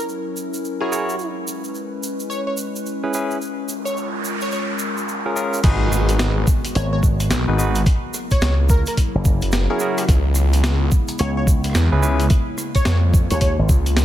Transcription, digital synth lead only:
0.80 1.26 G#4 loud
2.30 2.41 C#5 medium
2.47 2.54 C#5 medium
3.85 4.07 C#5 medium
4.42 4.49 C#5 medium
4.53 4.64 C#5 medium
6.75 6.86 C#5 medium
6.93 6.99 C#5 medium
8.32 8.53 C#5 medium
8.70 8.81 A#4 medium
8.88 8.94 A#4 medium
9.70 10.15 G#4 loud
11.19 11.31 C#5 medium
11.37 11.44 C#5 medium
12.75 12.97 C#5 medium
13.31 13.38 C#5 medium
13.41 13.53 C#5 medium

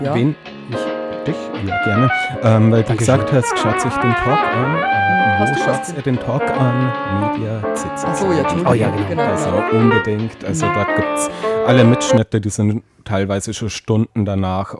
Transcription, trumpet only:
1.71 1.97 F5 medium
1.95 2.08 D#5 medium
2.10 2.25 F#5 loud
3.42 3.53 A#4 medium
3.51 3.61 F#4 loud
3.60 3.68 D#4 medium
3.66 3.73 F4 medium
3.72 3.84 F#4 loud
3.82 3.92 A#3 medium
3.90 4.03 C#4 loud
4.01 4.12 F#4 loud
4.11 4.23 F4 medium
4.21 4.31 F#4 medium
4.29 4.44 G#4 loud
4.43 4.54 F4 medium
4.52 4.65 F#4 medium
4.63 4.75 A#4 medium
4.74 4.85 C#5 medium
4.84 5.86 G5 loud

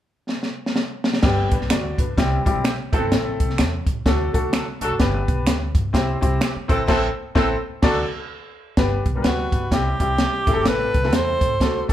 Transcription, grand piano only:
1.23 1.80 G3 medium
1.23 1.81 B3 medium
1.23 1.52 D4 medium
1.23 1.52 G4 medium
1.53 1.70 D4 soft
1.53 1.70 B4 medium
1.71 1.98 F#4 medium
1.71 1.98 D5 medium
1.99 2.44 D4 medium
1.99 2.44 B4 medium
2.17 2.40 G3 medium
2.17 2.40 C4 medium
2.17 2.40 E4 medium
2.17 2.41 G4 medium
2.45 2.70 G3 medium
2.45 2.70 C4 medium
2.45 2.70 E4 medium
2.45 2.70 G4 medium
2.92 3.64 A3 medium
2.92 2.97 B3 medium
2.92 3.65 E4 medium
2.92 3.65 A4 medium
2.98 3.67 C4 medium
4.06 4.28 A3 medium
4.06 4.28 D4 medium
4.06 4.28 F#4 medium
4.06 4.29 A4 medium
4.33 4.57 A3 medium
4.33 4.58 D4 medium
4.33 4.58 F#4 medium
4.33 4.58 A4 medium
4.81 4.92 A3 medium
4.81 4.93 D4 medium
4.81 4.93 F#4 medium
4.81 4.93 A4 medium
4.99 5.57 B3 medium
4.99 5.57 D4 medium
4.99 5.57 G4 medium
4.99 5.58 B4 medium
5.93 6.16 C4 medium
5.93 6.16 E4 medium
5.93 6.17 G4 medium
5.93 6.17 C5 medium
6.21 6.46 C4 medium
6.21 6.46 E4 medium
6.21 6.46 G4 medium
6.21 6.46 C5 medium
6.68 6.86 C4 medium
6.68 6.86 E4 medium
6.68 6.87 A4 medium
6.68 6.87 C5 loud
6.87 7.07 C4 medium
6.87 7.07 E4 loud
6.87 7.08 A4 loud
6.87 7.08 C5 medium
7.35 7.54 C4 medium
7.35 7.54 E4 medium
7.35 7.55 A4 loud
7.35 7.55 C5 loud
7.82 8.02 D4 medium
7.82 8.02 F#4 medium
7.82 8.02 A4 medium
7.82 8.02 D5 medium
8.77 9.02 B3 medium
8.77 9.03 D4 medium
8.77 9.03 G4 medium
8.77 9.03 B4 medium
9.15 9.64 G3 medium
9.15 9.64 B3 medium
9.15 9.64 D4 medium
9.15 9.20 A#4 medium
9.22 9.67 B4 medium
9.71 9.94 G3 medium
9.71 9.94 C4 medium
9.71 9.94 E4 medium
9.71 9.95 G4 medium
9.99 10.40 G3 medium
9.99 10.41 C4 medium
9.99 10.41 E4 medium
9.99 10.41 G4 medium
10.47 10.94 A3 medium
10.47 10.94 C4 medium
10.47 10.95 E4 medium
10.47 10.52 G#4 medium
10.54 10.98 A4 medium
11.03 11.52 A3 medium
11.03 11.53 C4 medium
11.03 11.53 E4 medium
11.03 11.53 A4 medium
11.60 11.83 A3 medium
11.60 11.83 D4 medium
11.60 11.83 F#4 medium
11.60 11.84 A4 medium
11.88 11.92 A3 medium
11.88 11.92 D4 medium

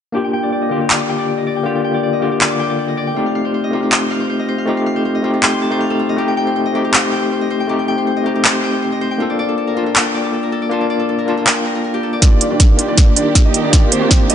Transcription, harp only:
0.14 0.71 G4 medium
0.24 0.33 G5 medium
0.33 1.08 G5 loud
0.43 0.52 D5 medium
0.52 0.68 D5 medium
0.62 0.96 D#5 medium
0.71 0.80 G4 medium
0.81 1.65 G4 medium
0.90 1.18 D5 medium
1.00 1.43 D6 medium
1.09 1.56 G5 medium
1.19 1.27 D5 medium
1.28 1.43 D5 medium
1.37 1.53 D#5 medium
1.47 1.94 D5 medium
1.56 1.75 G5 medium
1.65 2.22 G4 medium
1.75 1.84 G5 medium
1.84 2.59 G5 medium
1.94 2.03 D5 medium
2.03 2.19 D5 medium
2.13 2.47 D#5 medium
2.22 2.31 G4 loud
2.32 4.67 G4 medium
2.41 2.69 D5 medium
2.50 2.94 D6 medium
2.60 3.07 G5 medium
2.69 2.78 D5 medium
2.78 2.94 D5 medium
2.88 3.03 D#5 medium
2.97 3.70 D5 loud
3.07 4.62 G5 medium
3.16 3.73 F4 loud
3.26 3.35 F5 medium
3.35 4.10 F5 loud
3.45 3.54 C5 medium
3.54 3.91 C5 medium
3.64 4.39 D#5 medium
3.73 3.82 F4 loud
3.83 4.67 F4 medium
3.92 4.20 C5 medium
4.02 5.32 C6 medium
4.11 4.58 F5 medium
4.20 4.29 C5 medium
4.30 4.48 C5 medium
4.39 5.14 D#5 medium
4.48 4.96 C5 medium
4.58 4.77 F5 medium
4.67 5.24 F4 loud
4.77 4.86 F5 medium
4.86 5.80 F5 medium
4.96 5.05 C5 medium
5.05 5.42 C5 medium
5.15 6.09 D#5 medium
5.24 5.33 F4 loud
5.34 5.99 F4 medium
5.43 5.71 C5 loud
5.53 6.83 C6 medium
5.62 7.07 A5 medium
5.71 6.46 C5 medium
5.80 7.47 F5 medium
5.90 8.10 A4 medium
5.99 8.52 F4 medium
6.09 6.65 D#5 medium
6.18 6.74 G4 medium
6.28 6.37 G5 medium
6.37 7.12 G5 medium
6.47 6.55 C5 medium
6.56 6.93 C5 medium
6.66 7.41 D#5 medium
6.75 6.84 G4 loud
6.85 7.69 G4 medium
6.94 7.22 C5 medium
7.03 8.34 C6 medium
7.13 7.60 G5 medium
7.22 7.31 C5 medium
7.31 7.50 C5 medium
7.41 8.16 D#5 medium
7.50 7.97 C5 loud
7.60 7.79 G5 medium
7.69 8.25 G4 medium
7.79 7.88 G5 medium
7.88 8.63 G5 loud
7.98 8.06 C5 medium
8.07 8.44 C5 medium
8.17 8.92 D#5 medium
8.26 8.35 G4 loud
8.35 10.71 G4 medium
8.45 8.73 C5 loud
8.54 9.85 C6 medium
8.63 9.11 G5 medium
8.73 8.82 C5 medium
8.82 9.01 C5 medium
8.92 9.36 D#5 medium
9.01 10.99 C5 loud
9.11 10.05 G5 medium
9.20 9.76 F4 loud
9.30 9.39 D5 medium
9.39 10.14 D5 loud
9.49 9.57 A4 medium
9.58 9.73 A4 medium
9.67 10.02 A#4 medium
9.77 9.86 F4 loud
9.86 10.71 F4 medium
9.96 10.24 A4 medium
10.05 11.56 G5 medium
10.14 10.61 D5 loud
10.24 10.33 A4 medium
10.33 10.49 A4 medium
10.43 10.58 A#4 medium
10.52 10.99 A4 loud
10.62 10.80 D5 medium
10.71 11.27 F4 loud
10.81 10.89 D5 medium
10.90 12.12 D5 medium
11.00 11.08 A4 medium
11.09 11.24 A4 medium
11.18 11.53 A#4 medium
11.28 11.37 F4 loud
11.37 13.90 F4 medium
11.47 11.71 A4 medium
11.56 13.11 G5 medium
11.65 11.75 A#4 medium
11.75 11.84 A#4 loud
11.84 12.09 A#4 medium
11.94 14.29 G4 loud
12.03 14.23 A4 medium
12.13 13.98 D5 medium

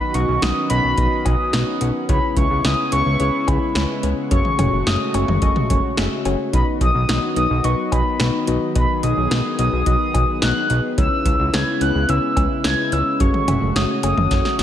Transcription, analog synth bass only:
0.14 0.25 B1 loud
0.28 0.39 B1 loud
0.42 0.53 B1 loud
0.70 0.81 B1 loud
0.84 0.94 B1 loud
0.98 1.08 B1 loud
1.26 1.36 B1 loud
1.53 1.64 B1 loud
1.81 1.92 B1 medium
2.09 2.19 C#2 loud
2.36 2.47 C#2 loud
2.51 2.61 C#2 loud
2.65 2.75 C#2 loud
2.92 3.03 C#2 loud
3.06 3.17 C#2 loud
3.20 3.30 C#2 loud
3.48 3.58 C#2 loud
3.75 3.86 C#2 loud
4.03 4.14 C#2 loud
4.31 4.42 F#1 loud
4.59 4.69 F#1 loud
4.73 4.83 F#1 loud
4.87 4.97 F#1 loud
5.14 5.25 F#1 loud
5.28 5.39 F#1 loud
5.42 5.53 F#1 loud
5.70 5.80 F#1 loud
5.98 6.08 F#1 loud
6.26 6.36 F#1 loud
6.53 6.64 B1 loud
6.81 6.91 B1 loud
6.95 7.05 B1 loud
7.09 7.19 B1 loud
7.36 7.47 B1 loud
7.50 7.61 B1 loud
7.64 7.75 B1 loud
7.92 8.03 B1 loud
8.20 8.30 B1 loud
8.48 8.58 B1 loud
8.76 8.86 B1 loud
9.03 9.14 B1 loud
9.17 9.28 B1 loud
9.31 9.42 B1 loud
9.59 9.69 B1 loud
9.73 9.83 B1 loud
9.86 9.97 B1 loud
10.14 10.25 B1 loud
10.42 10.53 B1 loud
10.70 10.80 B1 loud
10.98 11.08 C#2 loud
11.25 11.36 C#2 loud
11.39 11.50 C#2 loud
11.53 11.64 C#2 loud
11.81 11.92 C#2 loud
11.95 12.06 C#2 loud
12.09 12.19 C#2 loud
12.37 12.47 C#2 loud
12.65 12.75 C#2 loud
12.92 13.03 C#2 loud
13.20 13.31 F#1 loud
13.48 13.58 F#1 loud
13.62 13.72 F#1 loud
13.76 13.86 F#1 loud
14.03 14.14 F#1 loud
14.17 14.28 F#1 loud
14.31 14.41 F#1 loud
14.59 14.63 F#1 loud

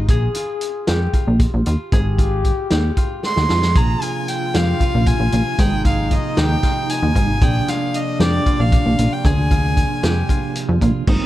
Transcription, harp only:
0.00 0.36 F4 medium
0.00 0.16 G4 medium
0.10 0.94 G#4 medium
0.36 1.14 F4 medium
0.88 1.99 G4 medium
1.14 1.66 F4 medium
1.67 2.18 F4 medium
1.93 2.77 G#4 medium
2.19 2.97 F4 medium
2.71 3.82 G4 medium
2.98 3.50 F4 medium
3.50 4.02 F4 medium
3.76 4.61 G#4 medium
4.03 4.81 F4 medium
4.55 5.66 G4 medium
4.81 5.33 F4 medium
5.33 5.86 F4 medium
5.60 6.44 G#4 medium
5.86 6.64 F4 medium
6.38 7.48 G4 medium
6.64 7.15 F4 medium
7.16 7.68 F4 medium
7.42 8.27 G#4 medium
7.68 8.46 F4 medium
8.21 9.31 G4 medium
8.46 8.99 F4 medium
8.99 9.51 F4 medium
9.25 10.10 G#4 medium
9.51 10.29 F4 medium
10.04 11.26 G4 medium
10.30 10.82 F4 medium
10.83 11.26 F4 medium
11.09 11.26 D#4 medium

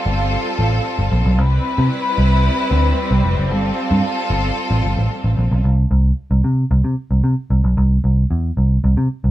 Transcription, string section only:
0.00 1.34 G3 medium
0.00 1.34 C4 medium
0.00 1.36 F4 medium
0.00 1.36 A4 medium
1.38 5.59 G3 medium
1.38 5.59 C4 medium
1.38 3.48 E4 medium
1.38 3.49 B4 medium
3.50 5.61 F4 medium
3.50 5.61 A4 medium

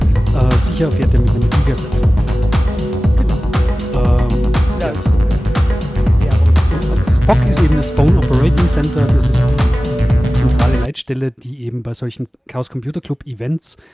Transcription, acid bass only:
0.01 0.13 G#2 medium
0.16 0.19 G#2 loud
0.27 0.31 G#2 medium
0.41 0.44 G#2 medium
0.66 0.75 G#3 medium
0.91 0.97 F#2 medium
1.02 1.14 G#2 medium
1.16 1.20 G#2 loud
1.27 1.32 G#2 loud
1.42 1.45 G#2 medium
1.67 1.76 G#3 medium
1.92 1.98 F#2 medium
2.03 2.15 G#2 medium
2.17 2.21 G#2 loud
2.28 2.33 G#2 loud
2.42 2.46 G#2 medium
2.68 2.77 G#3 medium
2.93 2.99 F#2 medium
3.04 3.16 G#2 medium
3.18 3.22 G#2 loud
3.29 3.34 G#2 loud
3.43 3.47 G#2 medium
3.68 3.78 G#3 medium
3.94 4.00 F#2 medium
4.05 4.16 G#2 medium
4.19 4.23 G#2 loud
4.30 4.35 G#2 medium
4.44 4.48 G#2 medium
4.69 4.78 G#3 medium
4.95 5.01 F#2 medium
5.06 5.17 G#2 medium
5.20 5.23 G#2 loud
5.31 5.36 G#2 loud
5.45 5.49 G#2 medium
5.70 5.79 G#3 medium
5.96 6.02 F#2 medium
6.07 6.18 G#2 medium
6.21 6.24 G#2 loud
6.32 6.36 G#2 loud
6.46 6.50 G#2 medium
6.71 6.80 G#3 medium
6.96 7.02 F#2 medium
7.07 7.19 B2 medium
7.22 7.25 B2 loud
7.32 7.48 B2 loud
7.47 7.56 D3 medium
7.72 7.81 B3 medium
7.97 8.03 A2 medium
8.08 8.20 B2 medium
8.22 8.26 B2 loud
8.33 8.49 B2 loud
8.48 8.57 D3 medium
8.73 8.82 B3 medium
8.98 9.04 A2 medium
9.09 9.21 B2 medium
9.23 9.27 B2 loud
9.34 9.50 B2 loud
9.48 9.57 D3 medium
9.73 9.83 B3 medium
9.99 10.05 A2 medium
10.10 10.21 B2 medium
10.24 10.28 B2 loud
10.35 10.51 B2 medium
10.49 10.58 D3 medium
10.74 10.83 B3 medium

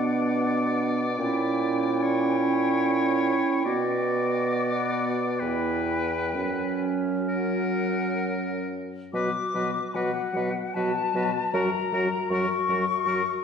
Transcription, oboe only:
0.00 2.05 D5 medium
2.03 3.65 C#5 medium
3.65 5.41 D5 medium
5.40 6.95 B4 medium
7.29 8.76 A#4 medium
9.15 9.31 B4 medium
9.55 9.71 B4 soft
9.96 10.12 B4 medium
10.36 10.52 B4 soft
10.76 10.92 B4 soft
11.16 11.32 B4 soft
11.54 11.70 A#4 medium
11.93 12.09 A#4 soft
12.33 12.49 A#4 medium
12.69 12.85 A#4 soft
13.07 13.23 A#4 medium

